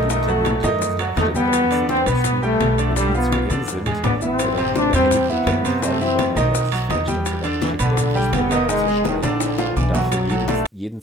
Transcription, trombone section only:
0, 0, Header, 1, 2, 480
1, 0, Start_track
1, 0, Tempo, 358209
1, 131, Time_signature, 4, 2, 24, 8
1, 14291, End_track
2, 0, Start_track
2, 0, Title_t, "Trombone section"
2, 0, Program_c, 0, 61
2, 0, Note_on_c, 0, 57, 97
2, 1337, Note_off_c, 0, 57, 0
2, 1588, Note_on_c, 0, 57, 95
2, 1692, Note_off_c, 0, 57, 0
2, 1821, Note_on_c, 0, 59, 105
2, 2486, Note_off_c, 0, 59, 0
2, 2541, Note_on_c, 0, 60, 110
2, 2759, Note_off_c, 0, 60, 0
2, 2781, Note_on_c, 0, 59, 100
2, 3256, Note_off_c, 0, 59, 0
2, 3267, Note_on_c, 0, 57, 99
2, 3929, Note_off_c, 0, 57, 0
2, 3974, Note_on_c, 0, 55, 104
2, 4196, Note_off_c, 0, 55, 0
2, 4229, Note_on_c, 0, 59, 87
2, 4667, Note_off_c, 0, 59, 0
2, 5420, Note_on_c, 0, 59, 86
2, 5526, Note_off_c, 0, 59, 0
2, 5658, Note_on_c, 0, 60, 96
2, 6324, Note_off_c, 0, 60, 0
2, 6380, Note_on_c, 0, 62, 106
2, 6599, Note_off_c, 0, 62, 0
2, 6626, Note_on_c, 0, 60, 104
2, 7065, Note_off_c, 0, 60, 0
2, 7096, Note_on_c, 0, 59, 95
2, 7812, Note_off_c, 0, 59, 0
2, 7821, Note_on_c, 0, 57, 96
2, 8055, Note_off_c, 0, 57, 0
2, 8061, Note_on_c, 0, 60, 86
2, 8502, Note_off_c, 0, 60, 0
2, 10225, Note_on_c, 0, 52, 83
2, 10330, Note_off_c, 0, 52, 0
2, 10470, Note_on_c, 0, 50, 97
2, 11129, Note_off_c, 0, 50, 0
2, 11180, Note_on_c, 0, 59, 104
2, 11652, Note_on_c, 0, 56, 110
2, 11654, Note_off_c, 0, 59, 0
2, 12130, Note_off_c, 0, 56, 0
2, 12133, Note_on_c, 0, 51, 90
2, 12354, Note_off_c, 0, 51, 0
2, 12373, Note_on_c, 0, 50, 78
2, 13040, Note_off_c, 0, 50, 0
2, 13086, Note_on_c, 0, 52, 80
2, 13533, Note_off_c, 0, 52, 0
2, 13562, Note_on_c, 0, 54, 92
2, 14044, Note_on_c, 0, 57, 87
2, 14045, Note_off_c, 0, 54, 0
2, 14291, Note_off_c, 0, 57, 0
2, 14291, End_track
0, 0, End_of_file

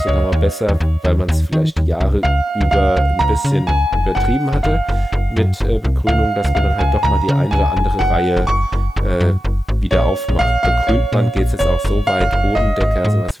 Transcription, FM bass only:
0, 0, Header, 1, 2, 480
1, 0, Start_track
1, 0, Key_signature, -5, "major"
1, 0, Tempo, 480000
1, 325, Time_signature, 4, 2, 24, 8
1, 13308, End_track
2, 0, Start_track
2, 0, Title_t, "FM bass"
2, 0, Program_c, 0, 39
2, 84, Note_on_c, 0, 37, 93
2, 252, Note_off_c, 0, 37, 0
2, 324, Note_on_c, 0, 39, 111
2, 492, Note_off_c, 0, 39, 0
2, 684, Note_on_c, 0, 39, 97
2, 769, Note_off_c, 0, 39, 0
2, 804, Note_on_c, 0, 39, 100
2, 972, Note_off_c, 0, 39, 0
2, 1045, Note_on_c, 0, 39, 103
2, 1213, Note_off_c, 0, 39, 0
2, 1285, Note_on_c, 0, 39, 112
2, 1453, Note_off_c, 0, 39, 0
2, 1525, Note_on_c, 0, 51, 96
2, 1693, Note_off_c, 0, 51, 0
2, 1765, Note_on_c, 0, 39, 93
2, 1933, Note_off_c, 0, 39, 0
2, 2005, Note_on_c, 0, 36, 98
2, 2173, Note_off_c, 0, 36, 0
2, 2246, Note_on_c, 0, 37, 107
2, 2413, Note_off_c, 0, 37, 0
2, 2606, Note_on_c, 0, 37, 105
2, 2690, Note_off_c, 0, 37, 0
2, 2725, Note_on_c, 0, 37, 105
2, 2893, Note_off_c, 0, 37, 0
2, 2965, Note_on_c, 0, 37, 106
2, 3133, Note_off_c, 0, 37, 0
2, 3205, Note_on_c, 0, 37, 115
2, 3373, Note_off_c, 0, 37, 0
2, 3445, Note_on_c, 0, 49, 100
2, 3613, Note_off_c, 0, 49, 0
2, 3685, Note_on_c, 0, 37, 94
2, 3853, Note_off_c, 0, 37, 0
2, 3925, Note_on_c, 0, 29, 97
2, 4093, Note_off_c, 0, 29, 0
2, 4165, Note_on_c, 0, 30, 105
2, 4333, Note_off_c, 0, 30, 0
2, 4525, Note_on_c, 0, 30, 100
2, 4609, Note_off_c, 0, 30, 0
2, 4645, Note_on_c, 0, 30, 107
2, 4813, Note_off_c, 0, 30, 0
2, 4886, Note_on_c, 0, 30, 105
2, 5053, Note_off_c, 0, 30, 0
2, 5125, Note_on_c, 0, 30, 114
2, 5293, Note_off_c, 0, 30, 0
2, 5364, Note_on_c, 0, 42, 101
2, 5532, Note_off_c, 0, 42, 0
2, 5604, Note_on_c, 0, 30, 102
2, 5772, Note_off_c, 0, 30, 0
2, 5844, Note_on_c, 0, 36, 97
2, 6012, Note_off_c, 0, 36, 0
2, 6084, Note_on_c, 0, 37, 118
2, 6253, Note_off_c, 0, 37, 0
2, 6444, Note_on_c, 0, 37, 107
2, 6528, Note_off_c, 0, 37, 0
2, 6564, Note_on_c, 0, 37, 109
2, 6732, Note_off_c, 0, 37, 0
2, 6804, Note_on_c, 0, 37, 100
2, 6972, Note_off_c, 0, 37, 0
2, 7044, Note_on_c, 0, 37, 110
2, 7212, Note_off_c, 0, 37, 0
2, 7285, Note_on_c, 0, 49, 108
2, 7453, Note_off_c, 0, 49, 0
2, 7525, Note_on_c, 0, 37, 99
2, 7693, Note_off_c, 0, 37, 0
2, 7765, Note_on_c, 0, 29, 99
2, 7933, Note_off_c, 0, 29, 0
2, 8005, Note_on_c, 0, 30, 110
2, 8173, Note_off_c, 0, 30, 0
2, 8365, Note_on_c, 0, 30, 105
2, 8449, Note_off_c, 0, 30, 0
2, 8485, Note_on_c, 0, 30, 111
2, 8653, Note_off_c, 0, 30, 0
2, 8724, Note_on_c, 0, 30, 106
2, 8892, Note_off_c, 0, 30, 0
2, 8964, Note_on_c, 0, 30, 120
2, 9132, Note_off_c, 0, 30, 0
2, 9204, Note_on_c, 0, 42, 104
2, 9372, Note_off_c, 0, 42, 0
2, 9445, Note_on_c, 0, 30, 103
2, 9613, Note_off_c, 0, 30, 0
2, 9685, Note_on_c, 0, 32, 99
2, 9853, Note_off_c, 0, 32, 0
2, 9924, Note_on_c, 0, 34, 109
2, 10093, Note_off_c, 0, 34, 0
2, 10285, Note_on_c, 0, 34, 94
2, 10369, Note_off_c, 0, 34, 0
2, 10405, Note_on_c, 0, 34, 113
2, 10573, Note_off_c, 0, 34, 0
2, 10645, Note_on_c, 0, 34, 111
2, 10813, Note_off_c, 0, 34, 0
2, 10884, Note_on_c, 0, 34, 115
2, 11052, Note_off_c, 0, 34, 0
2, 11125, Note_on_c, 0, 46, 101
2, 11293, Note_off_c, 0, 46, 0
2, 11364, Note_on_c, 0, 34, 100
2, 11532, Note_off_c, 0, 34, 0
2, 11604, Note_on_c, 0, 29, 96
2, 11773, Note_off_c, 0, 29, 0
2, 11845, Note_on_c, 0, 30, 109
2, 12013, Note_off_c, 0, 30, 0
2, 12204, Note_on_c, 0, 30, 109
2, 12289, Note_off_c, 0, 30, 0
2, 12324, Note_on_c, 0, 30, 112
2, 12493, Note_off_c, 0, 30, 0
2, 12564, Note_on_c, 0, 30, 99
2, 12732, Note_off_c, 0, 30, 0
2, 12805, Note_on_c, 0, 32, 117
2, 12973, Note_off_c, 0, 32, 0
2, 13045, Note_on_c, 0, 44, 103
2, 13213, Note_off_c, 0, 44, 0
2, 13308, End_track
0, 0, End_of_file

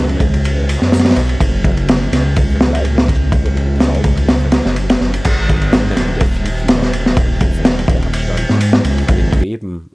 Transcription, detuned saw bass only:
0, 0, Header, 1, 2, 480
1, 0, Start_track
1, 0, Key_signature, 5, "minor"
1, 0, Tempo, 480000
1, 1408, Time_signature, 4, 2, 24, 8
1, 9436, End_track
2, 0, Start_track
2, 0, Title_t, "Detuned saw bass"
2, 0, Program_c, 0, 39
2, 0, Note_on_c, 0, 37, 94
2, 165, Note_off_c, 0, 37, 0
2, 202, Note_on_c, 0, 37, 97
2, 765, Note_off_c, 0, 37, 0
2, 818, Note_on_c, 0, 42, 86
2, 1125, Note_off_c, 0, 42, 0
2, 1167, Note_on_c, 0, 35, 110
2, 1354, Note_off_c, 0, 35, 0
2, 1406, Note_on_c, 0, 30, 101
2, 2084, Note_off_c, 0, 30, 0
2, 2126, Note_on_c, 0, 37, 99
2, 4004, Note_off_c, 0, 37, 0
2, 4041, Note_on_c, 0, 37, 92
2, 4604, Note_off_c, 0, 37, 0
2, 4657, Note_on_c, 0, 30, 97
2, 4964, Note_off_c, 0, 30, 0
2, 5008, Note_on_c, 0, 30, 91
2, 5195, Note_off_c, 0, 30, 0
2, 5254, Note_on_c, 0, 32, 100
2, 5928, Note_off_c, 0, 32, 0
2, 5967, Note_on_c, 0, 27, 96
2, 7845, Note_off_c, 0, 27, 0
2, 7881, Note_on_c, 0, 27, 96
2, 8444, Note_off_c, 0, 27, 0
2, 8500, Note_on_c, 0, 44, 89
2, 8806, Note_off_c, 0, 44, 0
2, 8846, Note_on_c, 0, 37, 106
2, 9034, Note_off_c, 0, 37, 0
2, 9087, Note_on_c, 0, 32, 100
2, 9436, Note_off_c, 0, 32, 0
2, 9436, End_track
0, 0, End_of_file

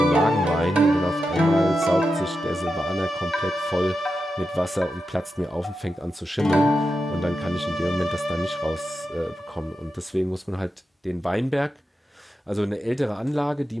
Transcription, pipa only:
0, 0, Header, 1, 2, 480
1, 0, Start_track
1, 0, Tempo, 628931
1, 581, Time_signature, 4, 2, 24, 8
1, 2031, Tempo, 690449
1, 2991, Tempo, 762389
1, 3471, Tempo, 828729
1, 3951, Tempo, 888889
1, 5871, Tempo, 904977
1, 8310, End_track
2, 0, Start_track
2, 0, Title_t, "Pipa"
2, 0, Program_c, 0, 105
2, 0, Note_on_c, 0, 71, 62
2, 104, Note_off_c, 0, 71, 0
2, 115, Note_on_c, 0, 69, 62
2, 333, Note_off_c, 0, 69, 0
2, 356, Note_on_c, 0, 59, 60
2, 570, Note_off_c, 0, 59, 0
2, 578, Note_on_c, 0, 62, 75
2, 908, Note_off_c, 0, 62, 0
2, 939, Note_on_c, 0, 62, 54
2, 1048, Note_off_c, 0, 62, 0
2, 1061, Note_on_c, 0, 64, 65
2, 1260, Note_off_c, 0, 64, 0
2, 1260, Note_on_c, 0, 62, 65
2, 1365, Note_off_c, 0, 62, 0
2, 1388, Note_on_c, 0, 66, 51
2, 1416, Note_off_c, 0, 66, 0
2, 1423, Note_on_c, 0, 64, 66
2, 1532, Note_off_c, 0, 64, 0
2, 1546, Note_on_c, 0, 62, 53
2, 2820, Note_off_c, 0, 62, 0
2, 2820, Note_on_c, 0, 61, 53
2, 3025, Note_off_c, 0, 61, 0
2, 3025, Note_on_c, 0, 60, 53
2, 3214, Note_off_c, 0, 60, 0
2, 3214, Note_on_c, 0, 59, 53
2, 3932, Note_off_c, 0, 59, 0
2, 4433, Note_on_c, 0, 62, 74
2, 6236, Note_off_c, 0, 62, 0
2, 8310, End_track
0, 0, End_of_file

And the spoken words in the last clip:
einen Lagenwein und dann auf einmal saugt sich der Silvaner komplett voll mit Wasser und platzt mir auf und fängt an zu schimmeln und dann kann ich in dem Moment das da nicht rausbekommen äh, und deswegen muss man halt den Weinberg, also eine ältere Anlage, die